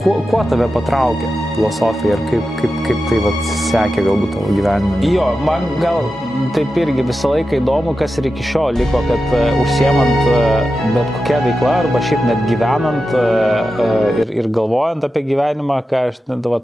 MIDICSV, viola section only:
0, 0, Header, 1, 2, 480
1, 0, Start_track
1, 0, Tempo, 998336
1, 174, Time_signature, 4, 2, 24, 8
1, 1615, Tempo, 1079137
1, 4015, Tempo, 1006711
1, 6625, End_track
2, 0, Start_track
2, 0, Title_t, "Viola section"
2, 0, Program_c, 0, 48
2, 0, Note_on_c, 0, 58, 56
2, 0, Note_on_c, 0, 63, 53
2, 152, Note_off_c, 0, 58, 0
2, 152, Note_off_c, 0, 63, 0
2, 168, Note_on_c, 0, 63, 68
2, 170, Note_on_c, 0, 58, 73
2, 2067, Note_off_c, 0, 63, 0
2, 2068, Note_off_c, 0, 58, 0
2, 2089, Note_on_c, 0, 61, 58
2, 2089, Note_on_c, 0, 64, 55
2, 3904, Note_off_c, 0, 61, 0
2, 3904, Note_off_c, 0, 64, 0
2, 4981, Note_on_c, 0, 71, 85
2, 5205, Note_off_c, 0, 71, 0
2, 5225, Note_on_c, 0, 78, 78
2, 5463, Note_on_c, 0, 71, 74
2, 5464, Note_off_c, 0, 78, 0
2, 5701, Note_off_c, 0, 71, 0
2, 5703, Note_on_c, 0, 68, 75
2, 5935, Note_on_c, 0, 70, 63
2, 5941, Note_off_c, 0, 68, 0
2, 6413, Note_off_c, 0, 70, 0
2, 6417, Note_on_c, 0, 68, 75
2, 6625, Note_off_c, 0, 68, 0
2, 6625, End_track
0, 0, End_of_file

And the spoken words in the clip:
Kuo, kuo tave patraukė filosofija ir kaip, kaip, kaip tai vat, sekė galbūt tavo gyvenime? Jo, man gal taip irgi visą laiką įdomu, kas ir iki šiol liko, kad uh, užsiemant uh, bet kokią veiklą arba šiaip net gyvenant uh, ir, ir galvojant apie gyvenimą, ką aš va,